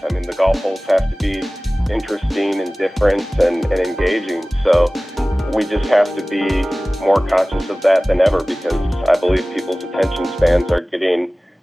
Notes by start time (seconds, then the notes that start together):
Already playing: D4 A#4 G5
0.10 kick, closed hi-hat
0.24 closed hi-hat
0.32 cross-stick, open hi-hat
0.46 D#1, cross-stick
0.54 snare
0.62 G4
0.76 F5, open hi-hat
0.90 closed hi-hat
0.98 D#1, closed hi-hat
1.20 D#1, kick, open hi-hat
1.34 closed hi-hat
1.42 snare
1.56 closed hi-hat
1.64 D#1, open hi-hat
1.78 A#1
1.86 C4, kick, closed hi-hat
2.00 closed hi-hat
2.08 cross-stick, open hi-hat
2.22 G#1, cross-stick
2.26 A#4, snare
2.52 cross-stick, open hi-hat
2.66 closed hi-hat
2.74 closed hi-hat
2.96 G#1, kick, open hi-hat
3.10 closed hi-hat
3.19 snare
3.32 G#1, kick, closed hi-hat
3.41 snare, open hi-hat
3.54 closed hi-hat
3.63 D#4 G4 G#4 A#4, kick, closed hi-hat
3.73 G#3, closed hi-hat
3.85 cross-stick, open hi-hat
3.98 F1 D#4 G4 G#4 C5, cross-stick
4.07 snare
4.29 open hi-hat
4.42 closed hi-hat
4.51 F1, closed hi-hat
4.73 F1 D#4 G4 G#4 A#4, kick, open hi-hat
4.87 closed hi-hat
4.95 snare
5.09 G5, closed hi-hat
5.17 F1 D#4 G4 G#4 A#4, open hi-hat
5.31 C2
5.39 D#4 G4 G#4 A#4, kick, closed hi-hat
5.53 closed hi-hat
5.61 cross-stick, open hi-hat
5.75 F1 D#4 G4 G#4 A#4, cross-stick
5.83 snare
6.05 open hi-hat
6.19 closed hi-hat
6.27 closed hi-hat
6.41 D#4 G4 G#4 A#4
6.49 F1 D#4 G4 G#4 A#4, kick, open hi-hat
6.63 D#4 G4 G#4 A#4, closed hi-hat
6.72 snare
6.85 F1, kick, closed hi-hat
6.94 D4, open hi-hat
7.16 D4 F4 G4, kick, closed hi-hat
7.29 closed hi-hat
7.38 cross-stick, open hi-hat
7.51 D#1 D4 F4 A#4, cross-stick
7.60 snare
7.82 G4 F5, open hi-hat
7.96 closed hi-hat
8.04 D#1, closed hi-hat
8.26 D#1 D4 F4 G4, kick, open hi-hat
8.40 closed hi-hat
8.48 snare
8.62 closed hi-hat
8.70 D#1 D4 F4 G4, open hi-hat
8.84 A#1
8.92 C4 F4 A#4, kick, closed hi-hat
9.06 closed hi-hat
9.14 cross-stick, open hi-hat
9.28 G#1 C4 F4 A#4, cross-stick
9.36 snare
9.42 A#4
9.58 cross-stick, open hi-hat
9.72 closed hi-hat
9.81 closed hi-hat
9.94 C4 F4 A#4
10.02 C4 F4 A#4, kick, open hi-hat
10.16 C4 F4 A#4, closed hi-hat
10.25 snare
10.38 G#1, kick, closed hi-hat
10.47 G#1, snare, open hi-hat
10.60 closed hi-hat
10.69 D#4 G4 G#4 A#4 A#5, kick, closed hi-hat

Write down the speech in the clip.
I mean the golf holes have to be interesting and different and, and engaging. So we just have to be more conscious of that than ever because I believe people's attention spans are getting